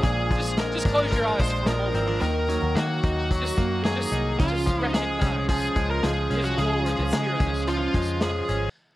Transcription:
<<
  \new Staff \with { instrumentName = "Lead electric guitar" } { \time 4/4 \key des \major \tempo 4 = 110 aes'4 bes'4 bes'8 c''8 bes'4 | bes'4 ges'2 aes'4 | f'4 aes'4 aes'8. bes'16 aes'8. ges'16 | aes'4 aes'4 f'4 aes'4 | }
  \new Staff \with { instrumentName = "Twelve-string acoustic guitar" } { \time 4/4 \key des \major <bes, f aes d' f'>8 <f aes d' f'>16 <aes d' f'>4.~ <aes d' f'>16 <f aes d' f'>8 <f aes d' f'>8 <f aes d' f'>8 | <ees bes ees' ges'>8 <ees bes ees' ges'>16 <bes ees' ges'>4.~ <bes ees' ges'>16 <ees bes ees' ges'>8 <ees bes ees' ges'>8 <ees bes ees' ges'>8 | <des f aes des' f'>8 <f aes des' f'>16 <aes des' f'>4.~ <aes des' f'>16 <f aes des' f'>8 <f aes des' f'>8 <f aes des' f'>8 | <des f aes des' f'>8 <f aes des' f'>16 <aes des' f'>4.~ <aes des' f'>16 <f aes des' f'>8 <f aes des' f'>8 <f aes des' f'>8 | }
  \new Staff \with { instrumentName = "Clean electric guitar" } { \clef bass \time 4/4 \key des \major bes,8 f8 aes8 d'8 f8 aes8 f8 c'16 d'16 | ees8 ges8 bes8 ees'8 ges8 bes8 ges8 ees'8 | r8 f8 aes8 des'8 f8 aes8 f8 des'8 | des8 f8 aes8 des'8 f8 aes8 f8 des'8 | }
  \new Staff \with { instrumentName = "Picked electric bass" } { \clef bass \time 4/4 \key des \major bes,,4. aes,,4 bes,,8 bes,,8 aes,,8 | ees,8. ees,16 ees8 ees,4 ges,4 c,8 | des,4. c,4 des,8 des,8 c,8 | des,8. des,16 des8 des,4 f,4 aes,,8 | }
  \new DrumStaff \with { instrumentName = "Drums" } \drummode { \time 4/4 <hh bd>8 <hh bd>8 <hh sn>8 <hh bd>8 <hh bd>8 <hh bd>8 <hh sn>8 hh8 | hh8 hh8 <hh sn>8 <hh bd>8 <hh bd>8 <hh bd>8 <hh sn>8 hh8 | <hh bd>8 <hh bd>8 <hh sn>8 <hh bd>8 <hh bd>8 <hh bd>8 <hh sn>8 hh8 | hh8 hh8 <hh sn>8 <hh bd>8 hh8 <hh bd>8 <hh sn>8 hh8 | }
>>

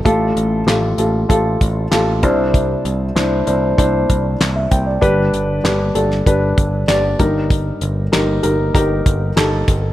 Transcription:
<<
  \new Staff \with { instrumentName = "Grand piano" } { \time 4/4 \key c \major \tempo 4 = 97 << { r1 | r2. r16 e''16 g''16 d''16~ | d''16 r2. r8. | r1 | } \\ { <f' g' a'>4 <f' g' a'>8 <f' g' a'>8 <f' g' a'>4 <f' g' a'>8 <d' e' c''>8~ | <d' e' c''>4 <d' e' c''>8 <d' e' c''>8 <d' e' c''>4 r4 | <d' g' b'>4 <d' g' b'>8 <d' g' a'>8 <d' g' b'>4 <d' g' d''>8 <ees' g' bes'>8~ | <ees' g' bes'>4 <ees' g' bes'>8 <ees' g' bes'>8 <ees' g' bes'>4 <ees' g' a'>4 | } >> }
  \new Staff \with { instrumentName = "Grand piano" } { \clef bass \time 4/4 \key c \major <a, a>4. r2 <c g>8~ | <c g>4 r2. | <g, d>4. r2 <g, g>8~ | <g, g>4 r2. | }
  \new Staff \with { instrumentName = "Picked electric bass" } { \clef bass \time 4/4 \key c \major a,,8 a,,8 a,,8 a,,8 a,,8 a,,8 a,,8 c,8~ | c,8 c,8 c,8 c,8 c,8 c,8 c,8 c,8 | g,,8 g,,8 g,,8 g,,8 g,,8 g,,8 g,,8 g,,8~ | g,,8 g,,8 g,,8 g,,8 g,,8 g,,8 g,,8 g,,8 | }
  \new DrumStaff \with { instrumentName = "Drums" } \drummode { \time 4/4 <hh bd>8 hh8 <hc hh sn>8 hh8 <hh bd>8 <hh bd>8 <hc hh sn>8 <hh bd>8 | <hh bd>8 hh8 <hc hh sn>8 hh8 <hh bd>8 <hh bd>8 <hc hh sn>8 <hh bd>8 | <hh bd>8 hh8 <hc hh sn>8 hh16 sn16 <hh bd>8 <hh bd>8 <hc hh sn>8 <hh bd>8 | <hh bd>8 hh8 <hc hh sn>8 hh8 <hh bd>8 <hh bd>8 <hc hh sn>8 <hh bd>8 | }
>>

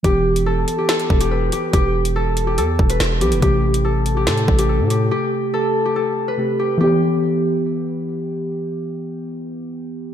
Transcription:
<<
  \new Staff \with { instrumentName = "Harp" } { \time 4/4 \key e \minor \tempo 4 = 142 g'4 a'8. g'16 a'8. g'16 b'8 g'8 | g'4 a'8. g'16 a'8. b'8. g'8 | g'4 a'8. g'16 a'8. g'16 a'8 g'8 | g'4 a'8. g'16 a'8. b'8. g'8 |
g'2. r4 | r1 | }
  \new Staff \with { instrumentName = "Synth keys" } { \time 4/4 \key e \minor <e b g'>1~ | <e b g'>2.~ <e b g'>8 <e b g'>8 | <c a g'>1~ | <c a g'>2. <c a g'>4 |
<e b g'>1~ | <e b g'>1 | }
  \new Staff \with { instrumentName = "808-style bass" } { \clef bass \time 4/4 \key e \minor e,,4. r4 e,,4 r8 | e,,2 e,8 e,,8 e,,8 b,,16 e,,16 | a,,2 a,8 a,,8. a,8. | r1 |
r1 | r1 | }
  \new DrumStaff \with { instrumentName = "Drums" } \drummode { \time 4/4 <hh bd>8. hh16 r8 hh8 <hh sn>16 hh16 bd16 hh16 r8 hh8 | <hh bd>8. hh16 r8 hh8 hh8 bd16 hh16 <hh ss sn>8 hh16 hh16 | <hh bd>8. hh16 r8 hh8 <hh sn>16 hh16 bd16 hh16 r8 hh8 | r4 r4 r4 r4 |
r4 r4 r4 r4 | r4 r4 r4 r4 | }
>>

